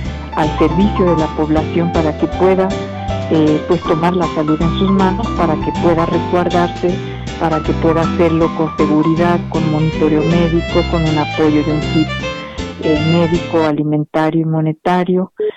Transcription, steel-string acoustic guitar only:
X:1
M:4/4
L:1/16
Q:"Swing" 1/4=158
K:C
V:1 name="Steel-string acoustic guitar"
[D,F,CDA]2 z2 [D,F,CDA] z3 [D,F,CDA]2 z2 [D,F,CDA] z3 | [C,F,CDG]2 z2 [C,F,CDG] z3 [C,F,CDG]2 z2 [C,F,CDG] z3 | [C,F,CDG]2 z2 [C,F,CDG] z3 [C,F,CDG]2 z2 [C,F,CDG] z3 | [C,G,B,EG]2 z2 [C,G,B,EG] z3 [C,G,B,EG]2 z2 [C,G,B,EG] z3 |
[D,F,B,DG]2 z2 [D,F,B,DG] z3 [D,F,B,DG]2 z2 [D,F,B,DG] z3 | [C,G,B,EG]2 z2 [C,G,B,EG] z3 [C,G,B,EG]2 z2 [C,G,B,EG] z3 | [C,G,B,EG]2 z2 [C,G,B,EG] z3 [C,G,B,EG]2 z2 [C,G,B,EG] z3 | [C,F,CEA]2 z2 [C,F,CEA] z3 [C,F,CEA]2 z2 [C,F,CEA] z3 |
[D,F,CDA]2 z2 [D,F,CDA] z3 [D,F,CDA]2 z2 [D,F,CDA] z3 |]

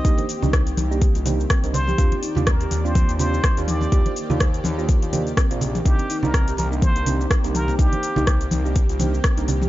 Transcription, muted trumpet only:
X:1
M:4/4
L:1/16
Q:"Swing 16ths" 1/4=124
K:Cm
V:1 name="Muted trumpet"
e2 z12 c2- | c2 z2 B3 c3 c4 d2- | d2 z12 z2 | G3 B3 B2 c4 z2 B2 |
G6 z8 z2 |]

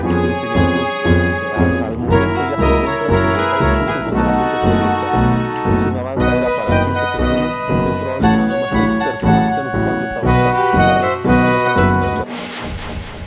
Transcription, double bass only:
X:1
M:4/4
L:1/8
Q:1/4=118
K:Bphr
V:1 name="Double bass" clef=bass
^E,, z E,, z E,, z E,, z | F,,, z ^C,, z F,,, z C,, A,,, | B,,, z F,,, z B,,, z F,,, z | B,,, z F,,, z B,,, z F,,, z |
A,,, z A,,, z A,,, z A,,, z | B,,, z F,,, z B,,, z F,,, D,, |]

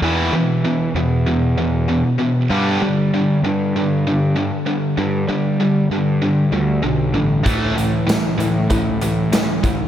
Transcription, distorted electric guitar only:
X:1
M:4/4
L:1/8
Q:1/4=97
K:G
V:1 name="Distorted electric guitar" clef=bass
[E,,B,,E,] [E,,B,,] [E,,B,,] [E,,B,,] [E,,B,,] [E,,B,,] [E,,B,,] [E,,B,,] | [G,,D,G,] [G,,D,] [G,,D,] [G,,D,] [G,,D,] [G,,D,] [G,,D,] [G,,D,] | [G,,D,] [G,,D,] [G,,D,] [G,,D,] [G,,D,] [G,,D,] [G,,D,] [G,,D,] | [A,,E,A,] [A,,E,] [A,,E,] [A,,E,] [A,,E,] [A,,E,] [A,,E,] [A,,E,] |]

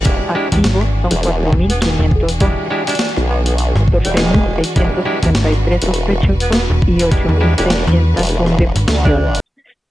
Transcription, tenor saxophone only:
X:1
M:4/4
L:1/16
Q:"Swing 16ths" 1/4=102
K:Clyd
V:1 name="Tenor saxophone"
z8 z3 B, B, z3 | z3 D D z B, B, z3 ^G,4 z | z8 z3 B, B, z3 | z3 D D z8 D3 |]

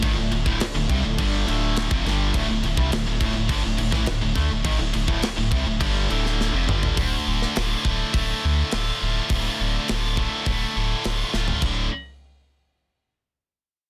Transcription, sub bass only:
X:1
M:4/4
L:1/16
Q:1/4=103
K:Dm
V:1 name="Sub bass" clef=bass
^G,,, D,,, D,,, D,,, D,,, D,,, C,, D,,, =G,,,2 D,,,3 F,,, G,,,2 | D,,, D,,, D,,, C,, D,,, D,,, D,,, D,,, G,,, D,,, D,,, A,,, D,,, D,,, D,, D,,, | ^G,,, D,,, D,,, D,,, D,,, D,,, C,, D,,, =G,,,2 D,,,3 F,,, G,,,2 | D,,,2 D,,,2 D,,,2 D,,,2 D,,,2 D,,2 D,,,2 D,,,2 |
D,,,2 D,,,2 D,,,4 D,,,2 D,,,2 D,,,2 D,,,2 | D,,,2 z12 z2 |]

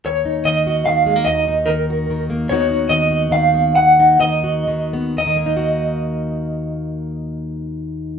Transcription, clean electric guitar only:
X:1
M:3/4
L:1/8
Q:1/4=138
K:Ebm
V:1 name="Clean electric guitar"
d2 e2 f2 | e2 B3 z | d2 e2 f2 | g2 e3 z |
e6- | e6 |]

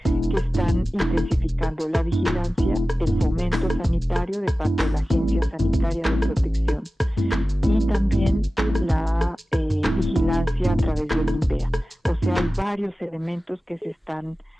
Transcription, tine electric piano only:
X:1
M:4/4
L:1/16
Q:"Swing 16ths" 1/4=95
K:Em
V:1 name="Tine electric piano"
[^G,B,DE]2 z [G,B,DE] z2 [G,B,DE]2 z4 z [G,B,DE] z2 | [^G,B,DE]2 z [G,B,DE] z2 [G,B,DE]2 z4 z [G,B,DE] z2 | [G,A,CE]2 z [G,A,CE] z2 [G,A,CE]2 z4 z [G,A,CE] z2 | [G,A,CE]2 z [G,A,CE] z2 [G,A,CE]2 z6 [G,A,CE]2 |
[^G,B,DE]2 z [G,B,DE] z2 [G,B,DE]2 z4 z [G,B,DE] z2 |]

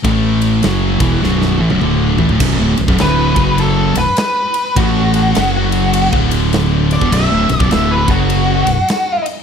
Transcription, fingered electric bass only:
X:1
M:4/4
L:1/16
Q:"Swing" 1/4=102
K:Bm
V:1 name="Fingered electric bass" clef=bass
A,,,4 F,,,2 E,,,2 B,,,,2 A,,, B,,,, D,,,2 A,,, D,,, | B,,,, D,,, B,,,, B,,,, D,,,2 F,,,4 B,,,, z4 z | A,,,4 F,,,4- F,,, D,,,6 E,,, | B,,,, D,,, B,,,, B,,,, D,,,2 F,,,4 B,,,, z4 z |]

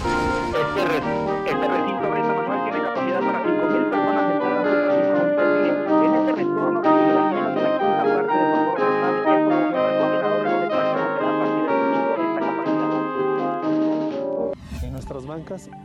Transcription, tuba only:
X:1
M:2/4
L:1/8
Q:1/4=124
K:Cm
V:1 name="Tuba" clef=bass
D,,2 D,,2 | E,,2 B,,,2 | E,,2 B,,,2 | C,,2 G,,,2 |
=B,,,2 B,,,2 | C,,2 G,,,2 | C,,2 G,,,2 | [K:Ab] G,,,2 G,,,2 |
G,,,2 G,,,2 | A,,,2 E,,2 | A,,,2 E,,2 | A,,,2 E,,2 |
D,,2 A,,,2 | E,,2 E,,2 | E,,2 B,,,2 |]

